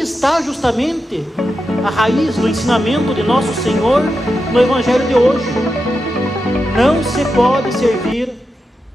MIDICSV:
0, 0, Header, 1, 4, 480
1, 0, Start_track
1, 0, Tempo, 397351
1, 1674, Time_signature, 4, 2, 24, 8
1, 9813, End_track
2, 0, Start_track
2, 0, Title_t, "Synth arpeggio sound"
2, 0, Program_c, 0, 84
2, 1674, Note_on_c, 0, 73, 79
2, 1747, Note_off_c, 0, 73, 0
2, 1797, Note_on_c, 0, 69, 67
2, 1839, Note_off_c, 0, 69, 0
2, 1913, Note_on_c, 0, 66, 70
2, 1957, Note_off_c, 0, 66, 0
2, 2035, Note_on_c, 0, 64, 67
2, 2140, Note_off_c, 0, 64, 0
2, 2152, Note_on_c, 0, 73, 79
2, 2226, Note_off_c, 0, 73, 0
2, 2277, Note_on_c, 0, 69, 69
2, 2346, Note_off_c, 0, 69, 0
2, 2390, Note_on_c, 0, 66, 92
2, 2466, Note_off_c, 0, 66, 0
2, 2515, Note_on_c, 0, 64, 72
2, 2558, Note_off_c, 0, 64, 0
2, 2630, Note_on_c, 0, 73, 80
2, 2706, Note_off_c, 0, 73, 0
2, 2757, Note_on_c, 0, 69, 70
2, 2799, Note_off_c, 0, 69, 0
2, 2872, Note_on_c, 0, 66, 69
2, 2917, Note_off_c, 0, 66, 0
2, 2995, Note_on_c, 0, 64, 94
2, 3065, Note_off_c, 0, 64, 0
2, 3111, Note_on_c, 0, 73, 77
2, 3223, Note_off_c, 0, 73, 0
2, 3236, Note_on_c, 0, 69, 72
2, 3306, Note_off_c, 0, 69, 0
2, 3354, Note_on_c, 0, 66, 71
2, 3464, Note_off_c, 0, 66, 0
2, 3478, Note_on_c, 0, 64, 69
2, 3519, Note_off_c, 0, 64, 0
2, 3594, Note_on_c, 0, 73, 83
2, 3667, Note_off_c, 0, 73, 0
2, 3719, Note_on_c, 0, 69, 71
2, 3760, Note_off_c, 0, 69, 0
2, 3834, Note_on_c, 0, 66, 75
2, 3878, Note_off_c, 0, 66, 0
2, 3959, Note_on_c, 0, 64, 67
2, 4062, Note_off_c, 0, 64, 0
2, 4075, Note_on_c, 0, 73, 77
2, 4148, Note_off_c, 0, 73, 0
2, 4199, Note_on_c, 0, 69, 76
2, 4267, Note_off_c, 0, 69, 0
2, 4315, Note_on_c, 0, 66, 95
2, 4388, Note_off_c, 0, 66, 0
2, 4438, Note_on_c, 0, 64, 71
2, 4479, Note_off_c, 0, 64, 0
2, 4556, Note_on_c, 0, 73, 77
2, 4628, Note_off_c, 0, 73, 0
2, 4680, Note_on_c, 0, 69, 68
2, 4720, Note_off_c, 0, 69, 0
2, 4797, Note_on_c, 0, 66, 71
2, 4840, Note_off_c, 0, 66, 0
2, 4921, Note_on_c, 0, 64, 100
2, 4988, Note_off_c, 0, 64, 0
2, 5037, Note_on_c, 0, 73, 75
2, 5146, Note_off_c, 0, 73, 0
2, 5161, Note_on_c, 0, 69, 75
2, 5228, Note_off_c, 0, 69, 0
2, 5276, Note_on_c, 0, 66, 71
2, 5385, Note_off_c, 0, 66, 0
2, 5401, Note_on_c, 0, 64, 71
2, 5441, Note_off_c, 0, 64, 0
2, 5517, Note_on_c, 0, 74, 79
2, 5589, Note_off_c, 0, 74, 0
2, 5643, Note_on_c, 0, 71, 68
2, 5682, Note_off_c, 0, 71, 0
2, 5757, Note_on_c, 0, 69, 73
2, 5800, Note_off_c, 0, 69, 0
2, 5880, Note_on_c, 0, 64, 71
2, 5982, Note_off_c, 0, 64, 0
2, 5997, Note_on_c, 0, 74, 78
2, 6069, Note_off_c, 0, 74, 0
2, 6121, Note_on_c, 0, 71, 72
2, 6188, Note_off_c, 0, 71, 0
2, 6237, Note_on_c, 0, 69, 96
2, 6309, Note_off_c, 0, 69, 0
2, 6360, Note_on_c, 0, 64, 70
2, 6400, Note_off_c, 0, 64, 0
2, 6475, Note_on_c, 0, 74, 75
2, 6548, Note_off_c, 0, 74, 0
2, 6600, Note_on_c, 0, 71, 74
2, 6640, Note_off_c, 0, 71, 0
2, 6716, Note_on_c, 0, 69, 75
2, 6759, Note_off_c, 0, 69, 0
2, 6840, Note_on_c, 0, 64, 94
2, 6907, Note_off_c, 0, 64, 0
2, 6954, Note_on_c, 0, 74, 80
2, 7064, Note_off_c, 0, 74, 0
2, 7079, Note_on_c, 0, 71, 74
2, 7147, Note_off_c, 0, 71, 0
2, 7196, Note_on_c, 0, 69, 70
2, 7305, Note_off_c, 0, 69, 0
2, 7320, Note_on_c, 0, 64, 69
2, 7360, Note_off_c, 0, 64, 0
2, 7437, Note_on_c, 0, 74, 83
2, 7509, Note_off_c, 0, 74, 0
2, 7560, Note_on_c, 0, 71, 68
2, 7600, Note_off_c, 0, 71, 0
2, 7677, Note_on_c, 0, 67, 72
2, 7720, Note_off_c, 0, 67, 0
2, 7801, Note_on_c, 0, 66, 69
2, 7902, Note_off_c, 0, 66, 0
2, 7916, Note_on_c, 0, 74, 83
2, 7988, Note_off_c, 0, 74, 0
2, 8042, Note_on_c, 0, 71, 71
2, 8109, Note_off_c, 0, 71, 0
2, 8156, Note_on_c, 0, 67, 98
2, 8229, Note_off_c, 0, 67, 0
2, 8281, Note_on_c, 0, 66, 71
2, 8321, Note_off_c, 0, 66, 0
2, 8396, Note_on_c, 0, 74, 78
2, 8469, Note_off_c, 0, 74, 0
2, 8521, Note_on_c, 0, 71, 73
2, 8561, Note_off_c, 0, 71, 0
2, 8637, Note_on_c, 0, 66, 93
2, 8680, Note_off_c, 0, 66, 0
2, 8759, Note_on_c, 0, 74, 74
2, 8827, Note_off_c, 0, 74, 0
2, 8873, Note_on_c, 0, 78, 83
2, 8918, Note_off_c, 0, 78, 0
2, 8999, Note_on_c, 0, 74, 69
2, 9067, Note_off_c, 0, 74, 0
2, 9115, Note_on_c, 0, 74, 74
2, 9188, Note_off_c, 0, 74, 0
2, 9239, Note_on_c, 0, 67, 71
2, 9307, Note_off_c, 0, 67, 0
2, 9356, Note_on_c, 0, 73, 79
2, 9428, Note_off_c, 0, 73, 0
2, 9478, Note_on_c, 0, 69, 71
2, 9520, Note_off_c, 0, 69, 0
2, 9594, Note_on_c, 0, 66, 70
2, 9638, Note_off_c, 0, 66, 0
2, 9718, Note_on_c, 0, 64, 70
2, 9813, Note_off_c, 0, 64, 0
2, 9813, End_track
3, 0, Start_track
3, 0, Title_t, "Tine electric piano"
3, 0, Program_c, 1, 4
3, 1660, Note_on_c, 1, 54, 64
3, 1666, Note_on_c, 1, 57, 60
3, 1672, Note_on_c, 1, 61, 61
3, 1678, Note_on_c, 1, 64, 61
3, 1685, Note_on_c, 1, 69, 72
3, 1788, Note_off_c, 1, 54, 0
3, 1792, Note_off_c, 1, 57, 0
3, 1794, Note_off_c, 1, 61, 0
3, 1797, Note_off_c, 1, 64, 0
3, 1801, Note_off_c, 1, 69, 0
3, 2026, Note_on_c, 1, 54, 68
3, 2032, Note_on_c, 1, 57, 66
3, 2037, Note_on_c, 1, 61, 62
3, 2044, Note_on_c, 1, 64, 64
3, 2050, Note_on_c, 1, 69, 78
3, 2218, Note_off_c, 1, 54, 0
3, 2221, Note_off_c, 1, 57, 0
3, 2224, Note_off_c, 1, 61, 0
3, 2227, Note_off_c, 1, 64, 0
3, 2230, Note_off_c, 1, 69, 0
3, 2505, Note_on_c, 1, 54, 72
3, 2511, Note_on_c, 1, 57, 68
3, 2517, Note_on_c, 1, 61, 68
3, 2524, Note_on_c, 1, 64, 68
3, 2530, Note_on_c, 1, 69, 80
3, 2625, Note_off_c, 1, 54, 0
3, 2628, Note_off_c, 1, 57, 0
3, 2631, Note_off_c, 1, 61, 0
3, 2634, Note_off_c, 1, 64, 0
3, 2638, Note_off_c, 1, 69, 0
3, 2861, Note_on_c, 1, 54, 76
3, 2866, Note_on_c, 1, 57, 69
3, 2874, Note_on_c, 1, 61, 68
3, 2879, Note_on_c, 1, 64, 66
3, 2885, Note_on_c, 1, 69, 79
3, 2989, Note_off_c, 1, 54, 0
3, 2992, Note_off_c, 1, 57, 0
3, 2995, Note_off_c, 1, 61, 0
3, 2998, Note_off_c, 1, 64, 0
3, 3001, Note_off_c, 1, 69, 0
3, 3226, Note_on_c, 1, 54, 66
3, 3232, Note_on_c, 1, 57, 62
3, 3238, Note_on_c, 1, 61, 63
3, 3245, Note_on_c, 1, 64, 63
3, 3251, Note_on_c, 1, 69, 77
3, 3345, Note_off_c, 1, 54, 0
3, 3349, Note_off_c, 1, 57, 0
3, 3352, Note_off_c, 1, 61, 0
3, 3355, Note_off_c, 1, 64, 0
3, 3358, Note_off_c, 1, 69, 0
3, 3583, Note_on_c, 1, 54, 67
3, 3590, Note_on_c, 1, 57, 58
3, 3596, Note_on_c, 1, 61, 62
3, 3601, Note_on_c, 1, 64, 62
3, 3607, Note_on_c, 1, 69, 75
3, 3710, Note_off_c, 1, 54, 0
3, 3713, Note_off_c, 1, 57, 0
3, 3716, Note_off_c, 1, 61, 0
3, 3719, Note_off_c, 1, 64, 0
3, 3722, Note_off_c, 1, 69, 0
3, 3948, Note_on_c, 1, 54, 69
3, 3954, Note_on_c, 1, 57, 67
3, 3960, Note_on_c, 1, 61, 66
3, 3967, Note_on_c, 1, 64, 65
3, 3972, Note_on_c, 1, 69, 77
3, 4139, Note_off_c, 1, 54, 0
3, 4142, Note_off_c, 1, 57, 0
3, 4145, Note_off_c, 1, 61, 0
3, 4149, Note_off_c, 1, 64, 0
3, 4151, Note_off_c, 1, 69, 0
3, 4428, Note_on_c, 1, 54, 76
3, 4435, Note_on_c, 1, 57, 68
3, 4440, Note_on_c, 1, 61, 66
3, 4446, Note_on_c, 1, 64, 69
3, 4452, Note_on_c, 1, 69, 84
3, 4546, Note_off_c, 1, 54, 0
3, 4550, Note_off_c, 1, 57, 0
3, 4552, Note_off_c, 1, 61, 0
3, 4556, Note_off_c, 1, 64, 0
3, 4559, Note_off_c, 1, 69, 0
3, 4784, Note_on_c, 1, 54, 73
3, 4790, Note_on_c, 1, 57, 69
3, 4796, Note_on_c, 1, 61, 65
3, 4802, Note_on_c, 1, 64, 68
3, 4808, Note_on_c, 1, 69, 81
3, 4910, Note_off_c, 1, 54, 0
3, 4914, Note_off_c, 1, 57, 0
3, 4916, Note_off_c, 1, 61, 0
3, 4919, Note_off_c, 1, 64, 0
3, 4922, Note_off_c, 1, 69, 0
3, 5147, Note_on_c, 1, 54, 68
3, 5152, Note_on_c, 1, 57, 61
3, 5159, Note_on_c, 1, 61, 67
3, 5165, Note_on_c, 1, 64, 65
3, 5170, Note_on_c, 1, 69, 77
3, 5266, Note_off_c, 1, 54, 0
3, 5269, Note_off_c, 1, 57, 0
3, 5272, Note_off_c, 1, 61, 0
3, 5275, Note_off_c, 1, 64, 0
3, 5278, Note_off_c, 1, 69, 0
3, 5505, Note_on_c, 1, 57, 68
3, 5511, Note_on_c, 1, 59, 60
3, 5517, Note_on_c, 1, 62, 59
3, 5523, Note_on_c, 1, 64, 62
3, 5529, Note_on_c, 1, 71, 72
3, 5631, Note_off_c, 1, 57, 0
3, 5634, Note_off_c, 1, 59, 0
3, 5637, Note_off_c, 1, 62, 0
3, 5640, Note_off_c, 1, 64, 0
3, 5643, Note_off_c, 1, 71, 0
3, 5868, Note_on_c, 1, 57, 67
3, 5875, Note_on_c, 1, 59, 65
3, 5880, Note_on_c, 1, 62, 67
3, 5886, Note_on_c, 1, 64, 65
3, 5892, Note_on_c, 1, 71, 81
3, 6059, Note_off_c, 1, 57, 0
3, 6063, Note_off_c, 1, 59, 0
3, 6065, Note_off_c, 1, 62, 0
3, 6068, Note_off_c, 1, 64, 0
3, 6071, Note_off_c, 1, 71, 0
3, 6346, Note_on_c, 1, 57, 76
3, 6352, Note_on_c, 1, 59, 65
3, 6357, Note_on_c, 1, 62, 68
3, 6363, Note_on_c, 1, 64, 70
3, 6369, Note_on_c, 1, 71, 84
3, 6465, Note_off_c, 1, 57, 0
3, 6468, Note_off_c, 1, 59, 0
3, 6471, Note_off_c, 1, 62, 0
3, 6474, Note_off_c, 1, 64, 0
3, 6477, Note_off_c, 1, 71, 0
3, 6704, Note_on_c, 1, 57, 75
3, 6710, Note_on_c, 1, 59, 65
3, 6717, Note_on_c, 1, 62, 68
3, 6722, Note_on_c, 1, 64, 71
3, 6728, Note_on_c, 1, 71, 83
3, 6830, Note_off_c, 1, 57, 0
3, 6833, Note_off_c, 1, 59, 0
3, 6837, Note_off_c, 1, 62, 0
3, 6839, Note_off_c, 1, 64, 0
3, 6843, Note_off_c, 1, 71, 0
3, 7066, Note_on_c, 1, 57, 69
3, 7072, Note_on_c, 1, 59, 63
3, 7078, Note_on_c, 1, 62, 63
3, 7084, Note_on_c, 1, 64, 61
3, 7090, Note_on_c, 1, 71, 76
3, 7186, Note_off_c, 1, 57, 0
3, 7188, Note_off_c, 1, 59, 0
3, 7192, Note_off_c, 1, 62, 0
3, 7195, Note_off_c, 1, 64, 0
3, 7198, Note_off_c, 1, 71, 0
3, 7423, Note_on_c, 1, 55, 64
3, 7429, Note_on_c, 1, 59, 64
3, 7435, Note_on_c, 1, 62, 61
3, 7441, Note_on_c, 1, 66, 61
3, 7447, Note_on_c, 1, 71, 72
3, 7550, Note_off_c, 1, 55, 0
3, 7553, Note_off_c, 1, 59, 0
3, 7556, Note_off_c, 1, 62, 0
3, 7559, Note_off_c, 1, 66, 0
3, 7562, Note_off_c, 1, 71, 0
3, 7789, Note_on_c, 1, 55, 70
3, 7794, Note_on_c, 1, 59, 62
3, 7800, Note_on_c, 1, 62, 63
3, 7807, Note_on_c, 1, 66, 63
3, 7812, Note_on_c, 1, 71, 74
3, 7980, Note_off_c, 1, 55, 0
3, 7982, Note_off_c, 1, 59, 0
3, 7985, Note_off_c, 1, 62, 0
3, 7989, Note_off_c, 1, 66, 0
3, 7991, Note_off_c, 1, 71, 0
3, 8268, Note_on_c, 1, 55, 77
3, 8274, Note_on_c, 1, 59, 70
3, 8279, Note_on_c, 1, 62, 71
3, 8286, Note_on_c, 1, 66, 66
3, 8292, Note_on_c, 1, 71, 82
3, 8386, Note_off_c, 1, 55, 0
3, 8389, Note_off_c, 1, 59, 0
3, 8392, Note_off_c, 1, 62, 0
3, 8395, Note_off_c, 1, 66, 0
3, 8399, Note_off_c, 1, 71, 0
3, 8863, Note_on_c, 1, 55, 74
3, 8869, Note_on_c, 1, 59, 67
3, 8875, Note_on_c, 1, 62, 68
3, 8881, Note_on_c, 1, 66, 67
3, 8887, Note_on_c, 1, 71, 79
3, 9058, Note_off_c, 1, 55, 0
3, 9061, Note_off_c, 1, 59, 0
3, 9064, Note_off_c, 1, 62, 0
3, 9067, Note_off_c, 1, 66, 0
3, 9070, Note_off_c, 1, 71, 0
3, 9341, Note_on_c, 1, 54, 64
3, 9347, Note_on_c, 1, 57, 62
3, 9353, Note_on_c, 1, 61, 64
3, 9359, Note_on_c, 1, 64, 61
3, 9365, Note_on_c, 1, 69, 70
3, 9469, Note_off_c, 1, 54, 0
3, 9472, Note_off_c, 1, 57, 0
3, 9475, Note_off_c, 1, 61, 0
3, 9478, Note_off_c, 1, 64, 0
3, 9481, Note_off_c, 1, 69, 0
3, 9706, Note_on_c, 1, 54, 70
3, 9711, Note_on_c, 1, 57, 65
3, 9718, Note_on_c, 1, 61, 65
3, 9724, Note_on_c, 1, 64, 66
3, 9729, Note_on_c, 1, 69, 81
3, 9813, Note_off_c, 1, 54, 0
3, 9813, Note_off_c, 1, 57, 0
3, 9813, Note_off_c, 1, 61, 0
3, 9813, Note_off_c, 1, 64, 0
3, 9813, Note_off_c, 1, 69, 0
3, 9813, End_track
4, 0, Start_track
4, 0, Title_t, "String section"
4, 0, Program_c, 2, 48
4, 1674, Note_on_c, 2, 42, 72
4, 1674, Note_on_c, 2, 52, 70
4, 1675, Note_on_c, 2, 57, 69
4, 1675, Note_on_c, 2, 61, 65
4, 1675, Note_on_c, 2, 66, 82
4, 5476, Note_off_c, 2, 42, 0
4, 5476, Note_off_c, 2, 61, 0
4, 5514, Note_on_c, 2, 62, 70
4, 5515, Note_on_c, 2, 40, 77
4, 7386, Note_off_c, 2, 52, 0
4, 7415, Note_off_c, 2, 40, 0
4, 7415, Note_off_c, 2, 62, 0
4, 7434, Note_on_c, 2, 59, 73
4, 7435, Note_on_c, 2, 43, 74
4, 7435, Note_on_c, 2, 50, 68
4, 9335, Note_off_c, 2, 50, 0
4, 9335, Note_off_c, 2, 59, 0
4, 9336, Note_off_c, 2, 43, 0
4, 9351, Note_on_c, 2, 42, 74
4, 9351, Note_on_c, 2, 52, 70
4, 9352, Note_on_c, 2, 61, 66
4, 9813, Note_off_c, 2, 42, 0
4, 9813, Note_off_c, 2, 52, 0
4, 9813, Note_off_c, 2, 57, 0
4, 9813, Note_off_c, 2, 61, 0
4, 9813, Note_off_c, 2, 66, 0
4, 9813, End_track
0, 0, End_of_file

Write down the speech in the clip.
está justamente a raiz do ensinamento de nosso Senhor no Evangelho de hoje. Não se pode servir